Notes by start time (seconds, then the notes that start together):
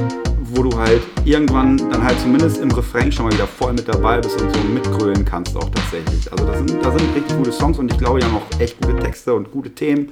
Already playing: C4 F4 A#4
0.10 closed hi-hat
0.25 A#1, kick, closed hi-hat
0.56 A#1, closed hi-hat
0.71 A#1, closed hi-hat
0.86 A#1, snare, closed hi-hat
1.17 A#1, kick, closed hi-hat
1.32 closed hi-hat
1.48 G#1 C4 D#4 G#4, kick, closed hi-hat
1.63 G#1
1.78 C4 D#4 G#4, closed hi-hat
1.94 G#1, closed hi-hat
2.09 G#1, snare, closed hi-hat
2.39 G#2, closed hi-hat
2.55 closed hi-hat
2.70 G#1, kick, closed hi-hat
3.01 G#1, kick, closed hi-hat
3.16 G#1, closed hi-hat
3.31 G#1, snare, closed hi-hat
3.62 G#1, closed hi-hat
3.77 closed hi-hat
3.93 G1 D4 G4 A#4, kick, closed hi-hat
4.08 G1
4.23 D4 G4 A#4, closed hi-hat
4.38 G1, closed hi-hat
4.54 G1, snare, closed hi-hat
4.84 G2, closed hi-hat
5.00 closed hi-hat
5.15 G1, kick, closed hi-hat
5.46 G1, closed hi-hat
5.61 G1, closed hi-hat
5.76 G1, snare, closed hi-hat
6.07 G1, kick, open hi-hat
6.22 closed hi-hat
6.37 D#2 D#4 F4 A#4, kick, closed hi-hat
6.53 D#2
6.68 D#4 F4 A#4, closed hi-hat
6.83 D#2, closed hi-hat
6.99 D#2, snare, closed hi-hat
7.29 D#3, closed hi-hat
7.45 closed hi-hat
7.60 D#2, kick, closed hi-hat
7.91 D#2, kick, closed hi-hat
8.06 D#2, closed hi-hat
8.21 D#2, snare, closed hi-hat
8.52 D#2, closed hi-hat
8.67 closed hi-hat
8.82 A#1 C4 F4 A#4, kick, closed hi-hat
8.98 A#1